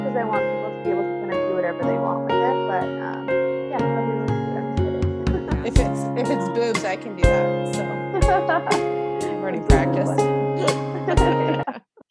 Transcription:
Already playing: C#3 G#3 D#4 F4 G#4 A#4
0.33 G#4 C5
0.85 F4
1.32 D#4 C#5
1.81 C#3 A#3 C#4
2.29 F#4 A#4
2.81 C#4
3.28 F#4 C5
3.78 C#3 A#3 C#4 A#4, high tom
4.28 G#4, mid tom
4.77 F#4, mid tom
5.02 mid tom
5.27 C#4, floor tom
5.51 floor tom
5.75 C#3 G#3 F4, kick, closed hi-hat
6.24 F4 A#4, closed hi-hat
6.74 D#4, cross-stick, closed hi-hat
7.23 C#3 G#3 F4 C5, kick, closed hi-hat
7.73 G#3, closed hi-hat
8.21 G#4 C#5, kick, closed hi-hat
8.70 F4 G#4, cross-stick, closed hi-hat
9.21 D#4, closed hi-hat
9.69 C#3 C4 D#4, kick, closed hi-hat
10.18 D#4 G#4, closed hi-hat
10.68 C4, cross-stick, closed hi-hat
11.17 C#3 C4 D#4 A#4, kick, closed hi-hat

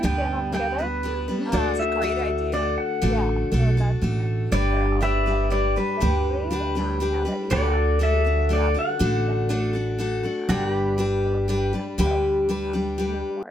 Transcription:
0.03 D2 G2 D3 G3 B3 D4 B4 G5
0.52 G3 B3 D4 B4 G5
0.78 G3 B3 D4 B4
1.03 G3 B3 D4 B4
1.28 G3 B3 D4 B4
1.52 D2 D3 A3 D4 F#4 A4 D5
1.80 E5
2.02 A3 D4 F#4 A4
2.52 A3 D4 F#4 A4 D5
2.78 F#5
3.02 A1 D3 A3 D4 F#4 A4
3.52 B1 A3 D4 F#4 A4
3.77 D4 F#4 A4
4.02 A1 A3 D4 F#4 A4
4.52 G1 G2 D3 G3 D4 G4 B4 D5
5.01 G3 D4 G4 B4 D5 E5
5.26 G3 D4 G4 B4
5.50 G3 D4 G4 B4 D5
5.76 G3 D4 G4 B4
6.00 D2 G2 D3 G3 D4 G4 B4
6.51 G3 D4 G4 B4
6.75 G3 D4 G4 B4
7.00 G3 D4 G4 B4
7.25 G3 D4 G4 B4
7.50 D2 D3 A3 D4 F#4 G4 A4 B4 D5
7.55 D5
7.73 F#4
7.78 A4
7.99 A3 D4 F#4 A4
8.03 E5
8.24 D4 F#4 A4
8.49 A3 D4 F#4 A4
8.53 D5
8.74 D4 F#4 A4
8.79 F#5
8.99 A1 D3 A3 D4 F#4 A4
9.49 A3 D4 F#4 A4
9.73 D4 F#4 A4
9.99 A3 D4 F#4 A4
10.23 D4 F#4 A4
10.49 G1 G2 D3 G3 D4 F#4 G4 A4 B4 D5
10.69 G4
10.75 B4
10.98 G3 D4 G4 B4
11.48 G3 D4 G4 B4
11.73 G3 D4 G4 B4
11.98 D2 G2 D3 G3 D4 G4 B4
12.49 G3 D4 G4 B4
12.73 G3 D4 G4 B4
12.98 G3 D4 G4 B4

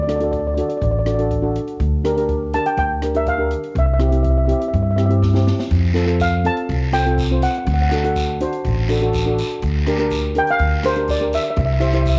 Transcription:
Already playing: D2
0.03 D5
0.07 D4 F#4 A4 D5, cross-stick, closed hi-hat
0.16 D4 D5
0.20 F#4 A4, closed hi-hat
0.24 D5
0.32 D5, kick, closed hi-hat
0.39 D5
0.47 D5
0.55 D4 F#4 A4 D5, closed hi-hat
0.61 D5
0.69 D5, closed hi-hat
0.77 D5
0.81 A1 D5, kick, closed hi-hat
0.91 D5
0.99 D5
1.06 D4 F#4 A4 D5, cross-stick, closed hi-hat
1.14 D5
1.18 D4 F#4 A4, closed hi-hat
1.31 kick, closed hi-hat
1.42 D4 F#4 A4
1.56 closed hi-hat
1.67 closed hi-hat
1.80 D2, kick, closed hi-hat
2.04 D4 G4 A#4, cross-stick, closed hi-hat
2.17 D4 G4 A#4, closed hi-hat
2.29 kick, closed hi-hat
2.53 D4 G4 A#4 A5, closed hi-hat
2.66 G5, closed hi-hat
2.77 D2 G5, kick, closed hi-hat
3.02 D4 G4 A#4, cross-stick, closed hi-hat
3.14 D4 G4 A#4 E5, closed hi-hat
3.26 F5, kick, closed hi-hat
3.38 D4 G4 A#4
3.51 closed hi-hat
3.63 closed hi-hat
3.75 C2 E5, kick, closed hi-hat
3.86 E5
3.94 E5
3.99 C4 E4 G4 E5, cross-stick, closed hi-hat
4.09 C4 E4 G4 E5, closed hi-hat
4.15 E5
4.23 E5, kick, closed hi-hat
4.30 E5
4.38 E5
4.45 C4 E4 G4 E5, closed hi-hat
4.52 E5
4.60 E5, closed hi-hat
4.68 E5
4.73 G2 E5, kick, closed hi-hat
4.82 E5
4.91 E5
4.96 C4 E4 G4 E5, cross-stick, closed hi-hat
5.06 C4 E5
5.10 E4 G4, closed hi-hat
5.22 kick, snare
5.34 C4 E4 G4, snare
5.47 snare
5.59 snare
5.71 F2, kick, closed hi-hat, long guiro
5.94 C4 F4 A4, cross-stick, closed hi-hat
6.06 C4 F4 A4, closed hi-hat
6.20 F5, kick, closed hi-hat, short guiro
6.44 C4 F4 A4 A5, closed hi-hat
6.57 closed hi-hat
6.69 C2, kick, closed hi-hat, long guiro
6.93 C4 F4 A4 G5, cross-stick, closed hi-hat, short guiro
7.06 C4 F4 A4, closed hi-hat
7.18 kick, closed hi-hat, short guiro
7.31 C4 F4 C5
7.42 F#5, closed hi-hat, short guiro
7.55 closed hi-hat
7.66 D2 F#5, kick, closed hi-hat, long guiro
7.74 F#5
7.82 F#5
7.90 D4 F#4 A4 F#5, cross-stick, closed hi-hat
7.97 F#5
8.04 D4 F#4 A4 F#5, closed hi-hat
8.16 kick, closed hi-hat, short guiro
8.41 D4 F#4 C5, closed hi-hat
8.53 closed hi-hat
8.65 A1, kick, closed hi-hat, long guiro
8.89 D4 F#4 A4, cross-stick, closed hi-hat, short guiro
9.01 D4 F#4 A4, closed hi-hat
9.13 kick, closed hi-hat, short guiro
9.26 D4 F#4 A4
9.38 closed hi-hat, short guiro
9.50 closed hi-hat
9.62 D2, kick, closed hi-hat, long guiro
9.86 D4 G4 A#4, cross-stick, closed hi-hat
9.98 D4 G4 A#4, closed hi-hat
10.10 kick, closed hi-hat, short guiro
10.35 D4 G4 A#4 G5, closed hi-hat
10.47 F5, closed hi-hat
10.59 D2, kick, closed hi-hat, long guiro
10.83 D4 G4 A#4 C5, cross-stick, closed hi-hat, short guiro
10.96 D4 G4 A#4, closed hi-hat
11.08 D5, kick, closed hi-hat, short guiro
11.21 D4 G4 A#4
11.33 E5, closed hi-hat, short guiro
11.43 E5, closed hi-hat
11.50 E5
11.56 C2 E5, kick, closed hi-hat, long guiro
11.65 E5
11.73 E5
11.80 E4 G4 C5 E5, cross-stick, closed hi-hat
11.87 E5
11.93 E4 G4 C5 E5, closed hi-hat
12.02 E5, kick, closed hi-hat
12.07 E5, short guiro

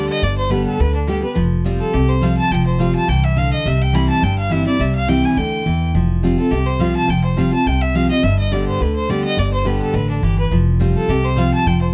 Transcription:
Already playing: D3 G3 B3 G4
0.09 D#5
0.22 G1 G2 D5
0.38 C5
0.50 D3 G3 B3 G4 B4
0.66 A4
0.80 D2 D3 B4
0.95 D4
1.07 D3 G3 B3 G4
1.22 B3 G4 B4
1.35 F1 F3
1.64 F3 G3 C4 F4
1.80 A4
1.94 C2 C3 G4
2.09 C5
2.21 F3 G3 C4 F4 F5
2.37 A5
2.51 F1 F3 G5
2.66 C5
2.79 F3 G3 C4 F4 F5
2.95 A5
3.08 C2 E3 G5
3.24 E5
3.37 D3 F5
3.52 D#5
3.66 C2 C3 E5
3.81 G5
3.93 E3 G3 C4 E4 B5
4.09 A5
4.23 G1 G2 G5
4.38 F5
4.50 E3 G3 C4 E4 E5
4.66 C4 E4 D5
4.79 C2 C3 E5
4.95 F5
5.07 E3 G3 C4 E4 G5
5.25 G#5
5.37 D2 D3 G5
5.66 E2 E3
5.94 F1 F3
6.23 F3 G3 C4 F4
6.38 C4 F4 A4
6.51 C2 C3 G4
6.66 C5
6.79 F3 G3 C4 F4 F5
6.96 A5
7.08 F1 F3 G5
7.24 C5
7.37 F3 G3 C4 F4 F5
7.52 C4 F4 A5
7.66 C2 C3 G5
7.81 E5
7.95 F3 G3 C4 F4 F5
8.10 C4 F4 D#5
8.23 G1 G2 E5
8.39 D#5
8.51 D3 G3 B3 G4 D5
8.68 C5
8.80 D2 D3 B4
8.96 C5
9.09 D3 G3 B3 G4 D5
9.24 D#5
9.37 G1 G2 D5
9.53 C5
9.65 D3 G3 B3 G4 B4
9.82 A4
9.94 A1 D3 B4
10.10 D4
10.22 G1 E3 G4
10.39 B4
10.51 F1 F3
10.80 F3 G3 C4 F4
10.96 A4
11.08 C2 C3 G4
11.24 C5
11.36 F3 G3 C4 F4 F5
11.53 A5
11.66 F1 F3 G5
11.82 C5

